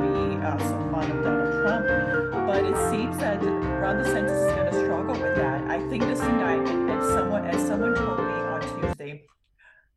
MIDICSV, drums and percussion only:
0, 0, Header, 1, 2, 480
1, 0, Start_track
1, 0, Tempo, 433526
1, 1132, Time_signature, 4, 2, 24, 8
1, 9888, End_track
2, 0, Start_track
2, 0, Title_t, "Drums"
2, 167, Note_on_c, 9, 42, 42
2, 168, Note_on_c, 9, 36, 59
2, 277, Note_off_c, 9, 42, 0
2, 279, Note_off_c, 9, 36, 0
2, 410, Note_on_c, 9, 42, 27
2, 520, Note_off_c, 9, 42, 0
2, 647, Note_on_c, 9, 37, 56
2, 647, Note_on_c, 9, 42, 42
2, 757, Note_off_c, 9, 37, 0
2, 757, Note_off_c, 9, 42, 0
2, 885, Note_on_c, 9, 42, 27
2, 886, Note_on_c, 9, 36, 26
2, 996, Note_off_c, 9, 42, 0
2, 997, Note_off_c, 9, 36, 0
2, 1121, Note_on_c, 9, 37, 65
2, 1121, Note_on_c, 9, 42, 38
2, 1125, Note_on_c, 9, 36, 56
2, 1232, Note_off_c, 9, 37, 0
2, 1232, Note_off_c, 9, 42, 0
2, 1235, Note_off_c, 9, 36, 0
2, 1364, Note_on_c, 9, 42, 25
2, 1474, Note_off_c, 9, 42, 0
2, 1604, Note_on_c, 9, 42, 43
2, 1715, Note_off_c, 9, 42, 0
2, 1844, Note_on_c, 9, 37, 55
2, 1844, Note_on_c, 9, 42, 27
2, 1846, Note_on_c, 9, 36, 23
2, 1955, Note_off_c, 9, 37, 0
2, 1955, Note_off_c, 9, 42, 0
2, 1957, Note_off_c, 9, 36, 0
2, 2081, Note_on_c, 9, 42, 44
2, 2086, Note_on_c, 9, 36, 64
2, 2192, Note_off_c, 9, 42, 0
2, 2196, Note_off_c, 9, 36, 0
2, 2325, Note_on_c, 9, 42, 30
2, 2436, Note_off_c, 9, 42, 0
2, 2566, Note_on_c, 9, 42, 47
2, 2676, Note_off_c, 9, 42, 0
2, 2803, Note_on_c, 9, 37, 61
2, 2803, Note_on_c, 9, 42, 27
2, 2805, Note_on_c, 9, 36, 25
2, 2914, Note_off_c, 9, 37, 0
2, 2914, Note_off_c, 9, 42, 0
2, 2915, Note_off_c, 9, 36, 0
2, 3047, Note_on_c, 9, 36, 58
2, 3048, Note_on_c, 9, 42, 44
2, 3158, Note_off_c, 9, 36, 0
2, 3159, Note_off_c, 9, 42, 0
2, 3290, Note_on_c, 9, 42, 31
2, 3401, Note_off_c, 9, 42, 0
2, 3526, Note_on_c, 9, 37, 55
2, 3526, Note_on_c, 9, 42, 44
2, 3636, Note_off_c, 9, 37, 0
2, 3636, Note_off_c, 9, 42, 0
2, 3766, Note_on_c, 9, 36, 24
2, 3767, Note_on_c, 9, 42, 27
2, 3876, Note_off_c, 9, 36, 0
2, 3877, Note_off_c, 9, 42, 0
2, 4006, Note_on_c, 9, 36, 63
2, 4006, Note_on_c, 9, 42, 45
2, 4117, Note_off_c, 9, 36, 0
2, 4117, Note_off_c, 9, 42, 0
2, 4244, Note_on_c, 9, 42, 26
2, 4355, Note_off_c, 9, 42, 0
2, 4484, Note_on_c, 9, 37, 65
2, 4484, Note_on_c, 9, 42, 44
2, 4595, Note_off_c, 9, 37, 0
2, 4595, Note_off_c, 9, 42, 0
2, 4720, Note_on_c, 9, 42, 29
2, 4724, Note_on_c, 9, 36, 24
2, 4831, Note_off_c, 9, 42, 0
2, 4834, Note_off_c, 9, 36, 0
2, 4963, Note_on_c, 9, 37, 54
2, 4963, Note_on_c, 9, 42, 41
2, 4964, Note_on_c, 9, 36, 59
2, 5074, Note_off_c, 9, 37, 0
2, 5074, Note_off_c, 9, 42, 0
2, 5075, Note_off_c, 9, 36, 0
2, 5209, Note_on_c, 9, 42, 25
2, 5319, Note_off_c, 9, 42, 0
2, 5448, Note_on_c, 9, 42, 44
2, 5558, Note_off_c, 9, 42, 0
2, 5682, Note_on_c, 9, 37, 55
2, 5682, Note_on_c, 9, 42, 27
2, 5684, Note_on_c, 9, 36, 23
2, 5793, Note_off_c, 9, 37, 0
2, 5793, Note_off_c, 9, 42, 0
2, 5795, Note_off_c, 9, 36, 0
2, 5922, Note_on_c, 9, 42, 45
2, 5925, Note_on_c, 9, 36, 65
2, 6032, Note_off_c, 9, 42, 0
2, 6035, Note_off_c, 9, 36, 0
2, 6164, Note_on_c, 9, 42, 31
2, 6275, Note_off_c, 9, 42, 0
2, 6409, Note_on_c, 9, 42, 49
2, 6520, Note_off_c, 9, 42, 0
2, 6646, Note_on_c, 9, 37, 66
2, 6646, Note_on_c, 9, 42, 30
2, 6647, Note_on_c, 9, 36, 23
2, 6756, Note_off_c, 9, 37, 0
2, 6756, Note_off_c, 9, 42, 0
2, 6758, Note_off_c, 9, 36, 0
2, 6887, Note_on_c, 9, 42, 47
2, 6888, Note_on_c, 9, 36, 59
2, 6998, Note_off_c, 9, 42, 0
2, 6999, Note_off_c, 9, 36, 0
2, 7128, Note_on_c, 9, 42, 29
2, 7239, Note_off_c, 9, 42, 0
2, 7367, Note_on_c, 9, 37, 67
2, 7367, Note_on_c, 9, 42, 46
2, 7478, Note_off_c, 9, 37, 0
2, 7478, Note_off_c, 9, 42, 0
2, 7609, Note_on_c, 9, 42, 28
2, 7610, Note_on_c, 9, 36, 21
2, 7719, Note_off_c, 9, 42, 0
2, 7720, Note_off_c, 9, 36, 0
2, 7848, Note_on_c, 9, 42, 47
2, 7850, Note_on_c, 9, 36, 63
2, 7959, Note_off_c, 9, 42, 0
2, 7961, Note_off_c, 9, 36, 0
2, 8089, Note_on_c, 9, 42, 28
2, 8200, Note_off_c, 9, 42, 0
2, 8326, Note_on_c, 9, 37, 67
2, 8326, Note_on_c, 9, 42, 44
2, 8436, Note_off_c, 9, 37, 0
2, 8436, Note_off_c, 9, 42, 0
2, 8570, Note_on_c, 9, 36, 24
2, 8571, Note_on_c, 9, 42, 27
2, 8681, Note_off_c, 9, 36, 0
2, 8682, Note_off_c, 9, 42, 0
2, 8806, Note_on_c, 9, 37, 59
2, 8806, Note_on_c, 9, 42, 44
2, 8810, Note_on_c, 9, 36, 66
2, 8917, Note_off_c, 9, 37, 0
2, 8917, Note_off_c, 9, 42, 0
2, 8921, Note_off_c, 9, 36, 0
2, 9045, Note_on_c, 9, 42, 28
2, 9156, Note_off_c, 9, 42, 0
2, 9290, Note_on_c, 9, 42, 44
2, 9400, Note_off_c, 9, 42, 0
2, 9530, Note_on_c, 9, 36, 25
2, 9533, Note_on_c, 9, 37, 57
2, 9641, Note_off_c, 9, 36, 0
2, 9643, Note_off_c, 9, 37, 0
2, 9768, Note_on_c, 9, 42, 44
2, 9769, Note_on_c, 9, 36, 63
2, 9879, Note_off_c, 9, 42, 0
2, 9880, Note_off_c, 9, 36, 0
2, 9888, End_track
0, 0, End_of_file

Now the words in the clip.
be uh, so fond of Donald Trump. But it seems that Ron DeSantis is going to struggle with that. I think this indictment, and someone, as someone told me on Tuesday,